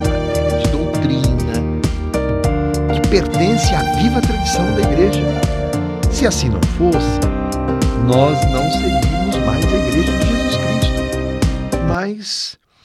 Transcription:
Already playing: D#4 A#4 G5
0.03 D#2 A#2 G3 A#3 D#4 G4 A#4 D5 G5, kick, closed hi-hat
0.34 D#2, closed hi-hat
0.48 D#3 G3 A#3 D#4 G4 A#4 G5, closed hi-hat
0.64 D#2, kick, snare, closed hi-hat
0.93 D#3 G3 A#3 D#4 G4, closed hi-hat, floor tom
1.24 D#2, kick, closed hi-hat
1.38 D#3 G3 A#3 D#4 G4, closed hi-hat
1.54 D#2, closed hi-hat
1.83 D#2 G3 A#3 D#4 G4, kick, snare, closed hi-hat
2.13 C2 D#4 A#4 D5, snare, closed hi-hat
2.29 floor tom
2.43 D2 D3 F3 A#3 D4 A#4 F5, kick, closed hi-hat
2.73 D2, closed hi-hat
2.89 D3 F3 A#3 D4 A#4 F5
3.04 D2, kick, snare, closed hi-hat
3.33 D3 F3 A#3 D4 A#4 F5, closed hi-hat, floor tom
3.64 D2 G5, kick, closed hi-hat
3.78 D3 F3 A#3 D4 A#4, closed hi-hat
3.93 D2, closed hi-hat
4.23 D2 F3 A#3 D4 A#4 G5, kick, snare, closed hi-hat
4.53 C2 D4 A#4 C5, snare, closed hi-hat
4.69 floor tom
4.82 D2 D3 F3 A#3 D4 A#4 D5 F5, kick, closed hi-hat
5.13 D2, closed hi-hat
5.27 D3 F3 A#3 D4 A#4 E5
5.36 F5
5.43 D2, kick, snare, closed hi-hat
5.72 D3 F3 A#3 D4 A#4, closed hi-hat, floor tom
6.03 D2, kick, closed hi-hat
6.17 D3 F3 A#3 D4 A#4, closed hi-hat
6.33 D2, closed hi-hat
6.62 D2 F3 A#3 D4 A#4, kick, snare, closed hi-hat
6.92 A#1 D4 A#4 G5, snare, closed hi-hat
7.07 floor tom
7.22 C2 G2 G3 C4 D#4 G4 D#5, kick, closed hi-hat
7.52 C2, closed hi-hat
7.68 C3 G3 C4 D#4 G4 A#4
7.82 C2, kick, snare, closed hi-hat
8.13 C3 G3 C4 D#4 G4 F5, closed hi-hat, floor tom
8.42 C2, kick, closed hi-hat
8.57 C3 G3 C4 D#4 G4, closed hi-hat
8.73 C2, closed hi-hat
9.02 C2 G3 C4 D#4 G4, kick, snare, closed hi-hat
9.32 A#1 C4 G4 D#5, snare, closed hi-hat
9.47 floor tom
9.62 C2 G2 G3 C4 D#4 G4 D#5, kick, closed hi-hat
9.92 C2, closed hi-hat
10.07 C3 G3 C4 D#4 G4 C5, closed hi-hat
10.22 C2, kick, snare, closed hi-hat
10.52 C3 G3 C4 D#4 G4, closed hi-hat, floor tom
10.82 C2, kick, closed hi-hat
10.97 C3 G3 C4 D#4 G4, closed hi-hat
11.13 C2, closed hi-hat
11.42 C2 G3 C4 D#4 G4, kick, snare, closed hi-hat
11.72 A#1 C4 G4 D5, snare, closed hi-hat
11.88 floor tom

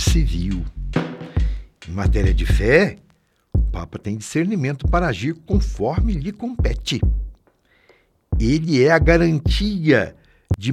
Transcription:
0.07 G1, kick, closed hi-hat
0.51 closed hi-hat
0.76 F#1
0.93 snare, clap, closed hi-hat
1.21 snare
1.37 kick, closed hi-hat
1.82 closed hi-hat
2.05 kick
2.24 G1, kick, closed hi-hat
2.50 kick
3.55 kick, closed hi-hat
3.99 closed hi-hat
4.41 closed hi-hat
4.84 kick, closed hi-hat
5.30 closed hi-hat
5.53 kick
5.75 closed hi-hat
5.97 kick
6.16 closed hi-hat
6.59 kick, closed hi-hat
7.03 kick, closed hi-hat
7.47 closed hi-hat
7.89 closed hi-hat
8.32 kick, closed hi-hat
8.78 closed hi-hat
9.01 kick
9.23 closed hi-hat
9.46 kick
9.64 closed hi-hat
10.09 closed hi-hat
10.51 kick

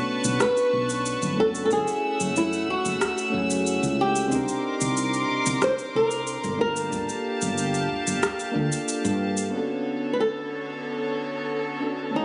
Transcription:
Already playing: A3 B3 C#4 D4 F#4 B4 A5 C#6
0.24 B1, shaker
0.40 B4, kick, cross-stick, shaker
0.57 shaker
0.73 B1
0.90 shaker
1.06 shaker
1.22 F#1, shaker
1.36 A3 B3 C#4 D4 F#4, kick
1.40 A4
1.55 shaker
1.65 A3 C#4 A4
1.70 F#1 A3 E4 F#4 G#4 E5 F#5 E6, kick, shaker
1.88 shaker
2.20 F#1, shaker
2.36 E4, shaker
2.53 shaker
2.69 F#4, kick
2.85 F#1, shaker
3.01 kick, cross-stick, shaker
3.18 shaker
3.30 F#1 A3 C#4 E4, kick
3.36 F#4 G#4
3.50 shaker
3.67 shaker
3.83 C#2, shaker
4.01 G4
4.16 shaker
4.28 C4 D4 D#4 A#4 C6 D6, kick
4.32 C2 G4 A#4, shaker
4.48 shaker
4.81 C2, shaker
4.97 shaker
5.14 shaker
5.46 C2, shaker
5.62 C5, kick, cross-stick, shaker
5.79 shaker
5.95 C2 A#4
6.11 shaker
6.27 shaker
6.44 G1, shaker
6.58 A#3 D4 F4 G4 A4 A#4 F5 A5, kick
6.76 shaker
6.88 A#3 D4 F4
6.92 G1 G4 A5, kick, shaker
7.09 shaker
7.42 G1, shaker
7.58 shaker
7.74 shaker
7.90 kick
8.07 G1, shaker
8.23 kick, cross-stick, shaker
8.39 shaker
8.52 A#3 D4 F4, kick
8.56 D2 G4 A4
8.72 shaker
8.88 shaker
9.05 G2, shaker
9.37 shaker
9.50 D3 B3 C#4 D4 A4 C#5 A5
9.55 F#4 A4
9.70 shaker
10.03 shaker
10.13 B4
10.20 A4
10.68 shaker
10.84 shaker
11.33 shaker
11.49 shaker
11.66 shaker
11.80 B3 C#4 D4 F#4 A4
11.98 shaker
12.10 E3 A3 C#4 F#4 A4, shaker
12.16 D#4 F#4 G#5

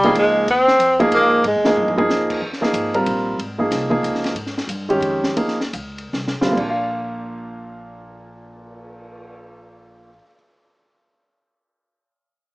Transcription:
Already playing: C2 G3
0.03 F3 A#3 D#4 G#4, kick, ride
0.14 C#2, ride
0.18 G#3
0.46 D#2 C4, ride
0.68 snare
0.79 F2, hi-hat pedal, ride
1.00 F3 A#3 D#4 G#4, ride
1.11 C#2 A#3, ride
1.44 G#2 G#3, ride
1.56 D#2
1.65 C#2 F3 A#3 D#4 G#4, snare
1.76 G2, floor tom
1.88 floor tom
1.97 F3 A#3 D#4 G#4, floor tom
2.09 F2, snare, hi-hat pedal
2.30 kick, crash
2.42 D#2
2.53 snare
2.61 F3 A#3 D#4 G#4, snare
2.73 G#1, hi-hat pedal, ride
2.94 G3 C4 F4 A#4, ride
3.06 A#1, ride
3.38 G#1, ride
3.58 F3 A#3 D#4 G#4
3.71 C2, snare, hi-hat pedal, ride
3.90 F3 A#3 D#4 G#4, kick
4.03 C#2, hi-hat pedal, ride
4.15 snare
4.24 snare, ride
4.35 G#2, ride
4.47 snare
4.58 snare
4.67 G2, hi-hat pedal, ride
4.89 D#3 G#3 C#4 G4, ride
5.00 F2, ride
5.24 snare
5.36 D#2 F3 A#3 D#4 G#4, ride
5.48 snare
5.61 snare
5.73 C#2, hi-hat pedal, ride
5.98 ride
6.13 C2, snare
6.28 snare
6.40 D3 G3 C4 F4, muted upright bass stroke, snare
6.45 A#2
6.51 A#3
6.57 A#1 D4, kick, crash
6.63 F4
6.70 F5
6.86 cymbal swell

